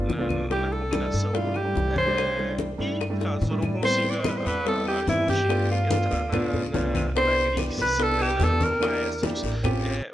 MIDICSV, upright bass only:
0, 0, Header, 1, 2, 480
1, 0, Start_track
1, 0, Key_signature, 0, "major"
1, 0, Tempo, 415512
1, 586, Time_signature, 4, 2, 24, 8
1, 11584, End_track
2, 0, Start_track
2, 0, Title_t, "Upright bass"
2, 0, Program_c, 0, 32
2, 101, Note_on_c, 0, 36, 87
2, 1235, Note_off_c, 0, 36, 0
2, 1309, Note_on_c, 0, 43, 76
2, 1983, Note_off_c, 0, 43, 0
2, 2027, Note_on_c, 0, 36, 85
2, 3159, Note_off_c, 0, 36, 0
2, 3221, Note_on_c, 0, 43, 74
2, 3899, Note_off_c, 0, 43, 0
2, 3941, Note_on_c, 0, 45, 88
2, 5076, Note_off_c, 0, 45, 0
2, 5147, Note_on_c, 0, 40, 88
2, 5822, Note_off_c, 0, 40, 0
2, 5857, Note_on_c, 0, 43, 92
2, 6992, Note_off_c, 0, 43, 0
2, 7065, Note_on_c, 0, 38, 85
2, 7740, Note_off_c, 0, 38, 0
2, 7788, Note_on_c, 0, 36, 88
2, 8917, Note_off_c, 0, 36, 0
2, 8982, Note_on_c, 0, 36, 86
2, 9658, Note_off_c, 0, 36, 0
2, 9697, Note_on_c, 0, 40, 95
2, 10830, Note_off_c, 0, 40, 0
2, 10889, Note_on_c, 0, 33, 83
2, 11569, Note_off_c, 0, 33, 0
2, 11584, End_track
0, 0, End_of_file